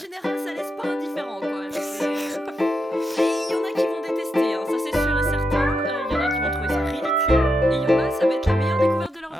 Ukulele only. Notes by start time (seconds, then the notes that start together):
0.24 D4 G4 B4 D5
0.58 D4 G4 D5
0.83 D4 G4 B4 D5
1.16 D4 G4 D5
1.42 D4 G4 B4 D5
1.75 D4 G4 D5
2.00 D4 G4 B4 D5
2.34 D4 G4 D5
2.58 E4 G4 A4 C5
2.92 E4 A4 C5
3.17 E4 G4 A4 C5
3.49 E4 A4 C5
3.75 E4 G4 A4 C5
4.08 E4 A4 C5
4.34 E4 G4 A4 C5
4.67 E4 A4 C5
4.93 D4 G4 B4 D5
5.26 D4 G4 D5
5.51 D4 G4 B4 D5
5.85 D4 G4 D5
6.10 D4 G4 B4 D5
6.44 D4 G4 D5
6.69 D4 G4 B4 D5
7.02 D4 G4 D5
7.29 E4 G4 A4 C5
7.62 E4 G4 C5
7.87 E4 G4 A4 C5
8.21 E4 G4 C5
8.46 E4 G4 A4 C5
8.79 E4 G4 C5